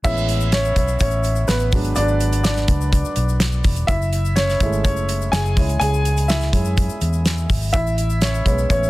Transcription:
0.04 0.73 A1 loud
0.04 0.36 G#3 medium
0.04 0.36 B3 medium
0.04 0.37 C#4 medium
0.04 0.50 E4 medium
0.04 0.54 E5 loud
0.04 kick loud
0.04 crash medium
0.04 shaker medium
0.17 shaker medium
0.29 closed hi-hat medium
0.29 shaker soft
0.41 shaker medium
0.52 0.98 C#4 medium
0.52 0.99 C#5 loud
0.52 snare loud
0.52 closed hi-hat medium
0.52 shaker medium
0.65 shaker soft
0.76 0.99 B1 medium
0.76 kick medium
0.76 closed hi-hat medium
0.76 shaker soft
0.88 shaker medium
0.99 1.45 A1 loud
0.99 1.46 C#4 medium
0.99 1.50 C#5 medium
0.99 kick medium
0.99 closed hi-hat medium
0.99 shaker medium
1.11 shaker soft
1.23 closed hi-hat medium
1.23 shaker medium
1.35 shaker soft
1.48 1.71 A1 medium
1.48 1.94 B3 medium
1.48 1.93 B4 medium
1.48 snare loud
1.48 closed hi-hat loud
1.48 shaker medium
1.59 shaker soft
1.72 1.95 G#1 medium
1.72 2.05 F#3 medium
1.72 2.05 G#3 soft
1.72 1.96 D4 medium
1.72 kick loud
1.72 open hi-hat medium
1.72 shaker medium
1.84 closed hi-hat soft
1.84 shaker soft
1.95 2.65 G#1 loud
1.95 2.42 D4 medium
1.95 2.42 D5 loud
1.95 closed hi-hat medium
1.95 shaker medium
2.08 shaker medium
2.20 closed hi-hat medium
2.20 shaker soft
2.33 closed hi-hat medium
2.33 shaker medium
2.44 3.61 D4 medium
2.44 3.60 D5 medium
2.44 snare loud
2.44 closed hi-hat medium
2.44 shaker medium
2.56 snare soft
2.56 shaker soft
2.68 3.02 C#2 medium
2.68 kick medium
2.68 closed hi-hat medium
2.68 shaker soft
2.81 shaker medium
2.93 kick medium
2.93 closed hi-hat medium
2.93 shaker medium
3.05 shaker medium
3.16 3.62 B1 medium
3.16 closed hi-hat medium
3.16 shaker medium
3.29 shaker soft
3.40 snare loud
3.40 closed hi-hat loud
3.40 shaker medium
3.52 shaker soft
3.64 3.87 E1 medium
3.64 kick medium
3.64 open hi-hat medium
3.64 shaker soft
3.76 closed hi-hat soft
3.76 shaker soft
3.87 4.57 F#1 loud
3.87 4.34 E4 medium
3.87 4.38 E5 loud
3.87 kick loud
3.87 closed hi-hat medium
3.87 shaker medium
4.02 shaker medium
4.13 closed hi-hat medium
4.13 shaker soft
4.25 shaker medium
4.36 4.82 C#4 medium
4.36 4.82 C#5 medium
4.36 snare loud
4.36 closed hi-hat medium
4.36 shaker medium
4.49 snare soft
4.49 shaker soft
4.60 4.85 G#1 medium
4.60 4.93 G#3 medium
4.60 4.93 A3 medium
4.60 4.94 E4 medium
4.60 kick medium
4.60 closed hi-hat medium
4.60 shaker soft
4.73 shaker medium
4.84 5.30 F#1 loud
4.84 5.30 C#4 medium
4.84 5.34 C#5 medium
4.84 kick medium
4.84 closed hi-hat medium
4.84 shaker medium
4.97 shaker soft
5.09 closed hi-hat medium
5.09 shaker soft
5.21 shaker soft
5.32 5.55 F#1 loud
5.32 5.78 G#4 medium
5.32 5.78 G#5 loud
5.32 snare loud
5.32 closed hi-hat loud
5.32 shaker medium
5.46 shaker soft
5.57 5.79 C#2 medium
5.57 5.89 G#3 medium
5.57 5.89 C#4 soft
5.57 5.90 E4 medium
5.57 kick loud
5.57 open hi-hat medium
5.57 shaker medium
5.69 closed hi-hat soft
5.69 shaker soft
5.80 6.50 C#2 loud
5.80 6.26 G#4 medium
5.80 6.30 G#5 loud
5.80 closed hi-hat medium
5.80 shaker medium
5.94 shaker medium
6.05 closed hi-hat medium
6.05 shaker soft
6.17 closed hi-hat medium
6.17 shaker medium
6.28 6.52 E4 medium
6.28 7.45 E5 medium
6.28 snare loud
6.28 closed hi-hat medium
6.28 shaker medium
6.41 snare soft
6.41 shaker soft
6.52 6.87 F#2 medium
6.52 6.75 G#3 soft
6.52 6.75 C#4 soft
6.52 6.75 E4 medium
6.52 kick medium
6.52 closed hi-hat medium
6.52 shaker soft
6.65 shaker medium
6.77 kick loud
6.77 closed hi-hat medium
6.77 shaker medium
6.89 shaker medium
7.01 7.46 E2 medium
7.01 closed hi-hat medium
7.01 shaker medium
7.13 shaker soft
7.26 snare loud
7.26 closed hi-hat loud
7.26 shaker medium
7.37 shaker soft
7.50 7.72 G#1 medium
7.50 kick medium
7.50 open hi-hat medium
7.50 shaker soft
7.62 shaker soft
7.73 8.42 A1 loud
7.73 8.19 E4 medium
7.73 8.23 E5 loud
7.73 kick loud
7.73 closed hi-hat medium
7.73 shaker medium
7.87 shaker medium
7.98 closed hi-hat medium
7.98 shaker medium
8.10 shaker medium
8.21 8.45 C#4 medium
8.21 8.68 C#5 medium
8.21 snare loud
8.21 closed hi-hat medium
8.21 shaker medium
8.34 shaker soft
8.45 8.68 B1 medium
8.45 8.90 G#3 medium
8.45 8.90 B3 soft
8.45 8.70 C#4 medium
8.45 kick medium
8.45 closed hi-hat medium
8.45 shaker soft
8.58 shaker medium
8.70 8.90 A1 loud
8.70 8.90 C#4 medium
8.70 8.90 C#5 medium
8.70 kick medium
8.70 closed hi-hat medium
8.70 shaker medium
8.83 shaker medium

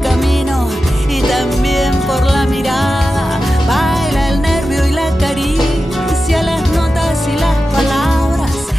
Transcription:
0.00 0.12 A2 medium
0.00 0.12 G#3 medium
0.00 0.11 B3 medium
0.00 0.13 C#4 medium
0.00 0.85 E4 medium
0.10 0.80 D2 loud
0.10 1.01 D3 medium
0.10 1.89 A3 medium
0.10 1.01 B3 medium
0.10 1.89 E4 medium
0.10 1.02 E4 medium
0.10 0.18 F4 medium
0.10 1.89 F#4 medium
0.10 1.89 A4 medium
0.10 2.27 B4 medium
0.10 2.27 E5 medium
0.10 2.27 F#5 medium
0.10 2.27 D6 medium
0.10 kick loud
0.10 closed hi-hat medium
0.20 1.06 F#4 medium
0.47 closed hi-hat soft
0.83 1.17 C#2 medium
0.83 kick loud
0.83 closed hi-hat medium
1.19 1.89 B1 loud
1.19 2.10 D3 medium
1.19 2.11 B3 medium
1.19 1.55 D4 medium
1.19 2.11 E4 medium
1.19 2.12 F#4 medium
1.19 closed hi-hat medium
1.23 snare loud
1.56 2.32 F#4 loud
1.56 closed hi-hat medium
1.92 2.26 G#1 medium
1.92 kick medium
1.92 closed hi-hat medium
2.28 2.98 A1 loud
2.28 3.19 A2 medium
2.28 4.07 G#3 medium
2.28 3.20 G#3 medium
2.28 3.21 B3 medium
2.28 4.07 E4 medium
2.28 4.07 G#4 medium
2.28 2.66 G#4 loud
2.28 4.45 B4 medium
2.28 4.45 E5 medium
2.28 4.45 G#5 medium
2.28 4.45 C#6 medium
2.28 kick loud
2.28 closed hi-hat medium
2.32 3.21 C#4 medium
2.65 3.42 E4 loud
2.65 closed hi-hat medium
3.01 4.14 A1 medium
3.01 kick loud
3.01 closed hi-hat medium
3.38 4.28 A2 medium
3.38 4.29 G#3 medium
3.38 4.30 B3 medium
3.38 4.30 C#4 medium
3.38 4.12 F#4 loud
3.38 snare medium
3.59 snare medium
3.74 high tom medium
3.92 mid tom medium
4.11 4.45 C#2 loud
4.11 5.17 E4 medium
4.11 mid tom loud
4.29 floor tom medium
4.47 5.16 D2 loud
4.47 5.37 D3 medium
4.47 5.38 B3 medium
4.47 6.25 C#4 medium
4.47 5.38 E4 medium
4.47 6.25 F#4 medium
4.47 5.39 F#4 medium
4.47 6.25 A4 medium
4.47 8.64 B4 medium
4.47 6.25 C#5 medium
4.47 6.63 E5 medium
4.47 6.63 F#5 medium
4.47 kick loud
4.47 closed hi-hat medium
4.83 closed hi-hat soft
5.20 5.53 C#2 loud
5.20 kick loud
5.20 closed hi-hat medium
5.55 6.26 B1 medium
5.55 6.47 D3 medium
5.55 6.47 B3 medium
5.55 5.74 D4 medium
5.55 6.48 E4 medium
5.55 closed hi-hat medium
5.59 6.48 G#4 medium
5.59 snare loud
5.92 6.33 F#4 loud
5.92 closed hi-hat medium
6.29 6.63 G#1 medium
6.29 6.42 G#4 medium
6.29 kick medium
6.29 closed hi-hat medium
6.40 6.51 F#4 medium
6.49 6.60 E4 medium
6.58 6.68 F#4 medium
6.64 7.35 A1 loud
6.64 7.56 A2 medium
6.64 7.57 G#3 medium
6.64 8.44 B3 medium
6.64 7.57 B3 medium
6.64 8.44 E4 medium
6.64 7.05 E4 loud
6.64 8.44 G#4 medium
6.64 8.44 B4 medium
6.64 8.64 E5 medium
6.64 8.64 G#5 medium
6.64 8.64 C#6 medium
6.64 kick loud
6.64 closed hi-hat medium
6.69 7.58 C#5 medium
7.01 7.78 D4 loud
7.01 closed hi-hat soft
7.38 8.51 A1 medium
7.38 closed hi-hat medium
7.74 8.64 A2 medium
7.74 8.64 G#3 medium
7.74 8.64 B3 medium
7.74 8.57 C#4 loud
7.74 8.64 C#4 medium
7.74 closed hi-hat medium
7.78 snare loud
8.11 closed hi-hat medium
8.47 8.64 C#2 medium
8.47 kick medium
8.47 closed hi-hat medium

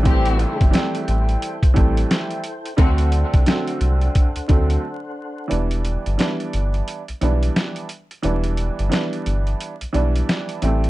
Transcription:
0.00 0.46 A1 loud
0.00 0.68 E3 loud
0.00 0.69 G3 medium
0.00 2.74 E4 medium
0.00 5.47 A4 medium
0.00 2.75 C5 medium
0.00 2.75 G5 medium
0.05 0.52 E3 loud
0.05 0.69 A3 medium
0.05 0.69 C4 loud
0.05 0.52 C4 loud
0.05 0.52 G4 loud
0.05 kick loud
0.05 closed hi-hat medium
0.25 closed hi-hat medium
0.39 closed hi-hat medium
0.61 0.72 G1 medium
0.61 kick loud
0.61 closed hi-hat medium
0.71 1.53 E3 medium
0.71 1.54 G3 medium
0.71 1.54 A3 medium
0.71 1.54 C4 loud
0.71 closed hi-hat loud
0.75 snare loud
0.95 closed hi-hat soft
1.08 1.36 A1 loud
1.08 closed hi-hat medium
1.29 closed hi-hat soft
1.42 closed hi-hat loud
1.63 1.68 A1 soft
1.63 kick loud
1.63 closed hi-hat medium
1.74 2.05 A1 loud
1.74 2.39 E3 loud
1.74 2.39 G3 medium
1.74 2.40 A3 medium
1.74 2.40 C4 loud
1.74 kick medium
1.74 closed hi-hat medium
1.97 closed hi-hat medium
2.11 snare loud
2.11 closed hi-hat medium
2.31 closed hi-hat medium
2.44 closed hi-hat medium
2.66 closed hi-hat medium
2.77 3.24 D2 loud
2.77 3.42 D3 loud
2.77 3.07 D3 loud
2.77 3.42 F#3 medium
2.77 3.42 A3 medium
2.77 3.07 C4 loud
2.77 3.43 C4 loud
2.77 5.48 D4 medium
2.77 3.07 F#4 loud
2.77 5.48 C5 medium
2.77 5.48 F#5 medium
2.77 kick loud
2.77 closed hi-hat medium
2.98 closed hi-hat medium
3.12 closed hi-hat medium
3.34 3.45 C2 medium
3.34 kick loud
3.34 closed hi-hat medium
3.46 4.27 D3 medium
3.46 4.28 F#3 medium
3.46 4.28 A3 medium
3.46 4.28 C4 loud
3.46 snare loud
3.46 closed hi-hat loud
3.67 closed hi-hat medium
3.81 4.09 C2 loud
3.81 closed hi-hat medium
4.01 closed hi-hat soft
4.15 kick medium
4.15 closed hi-hat loud
4.36 4.41 D2 soft
4.36 closed hi-hat medium
4.48 4.78 D2 medium
4.48 4.82 D3 medium
4.48 4.83 F#3 medium
4.48 4.83 A3 medium
4.48 4.84 C4 loud
4.48 kick medium
4.48 closed hi-hat medium
4.70 closed hi-hat medium
5.48 5.97 E1 loud
5.48 6.13 E3 medium
5.48 6.14 G3 medium
5.48 6.14 B3 medium
5.48 6.15 D4 loud
5.48 closed hi-hat medium
5.71 closed hi-hat medium
5.85 closed hi-hat medium
6.06 6.17 G1 medium
6.06 closed hi-hat medium
6.18 6.99 E3 medium
6.18 7.00 G3 medium
6.18 7.00 B3 medium
6.18 7.00 D4 loud
6.18 snare loud
6.18 closed hi-hat loud
6.40 closed hi-hat soft
6.53 6.82 G1 medium
6.53 closed hi-hat medium
6.74 closed hi-hat soft
6.88 closed hi-hat loud
7.08 7.14 B1 soft
7.08 closed hi-hat medium
7.21 7.50 B1 loud
7.21 7.85 E3 medium
7.21 7.86 G3 medium
7.21 7.86 B3 medium
7.21 7.87 D4 loud
7.21 closed hi-hat medium
7.43 closed hi-hat medium
7.56 snare loud
7.56 closed hi-hat medium
7.76 closed hi-hat medium
7.89 closed hi-hat medium
8.11 closed hi-hat soft
8.23 8.70 E1 loud
8.23 8.87 E3 loud
8.23 8.88 G3 medium
8.23 8.88 B3 medium
8.23 8.88 D4 loud
8.23 closed hi-hat medium
8.44 closed hi-hat medium
8.57 closed hi-hat medium
8.79 8.90 G1 medium
8.79 closed hi-hat medium
8.89 9.71 E3 medium
8.89 9.72 G3 medium
8.89 9.72 B3 medium
8.89 9.73 D4 loud
8.89 snare loud
8.89 closed hi-hat loud
9.13 closed hi-hat medium
9.26 9.55 G1 medium
9.26 closed hi-hat medium
9.47 closed hi-hat soft
9.61 closed hi-hat loud
9.81 9.87 B1 soft
9.81 closed hi-hat medium
9.93 10.23 B1 medium
9.93 10.57 E3 loud
9.93 10.58 G3 medium
9.93 10.58 B3 medium
9.93 10.59 D4 loud
9.93 closed hi-hat medium
10.16 closed hi-hat medium
10.29 snare loud
10.29 closed hi-hat medium
10.49 closed hi-hat medium
10.62 10.89 A1 loud
10.62 10.89 E3 medium
10.62 10.89 G3 medium
10.62 10.89 A3 medium
10.62 10.89 C4 loud
10.62 closed hi-hat medium
10.84 closed hi-hat soft

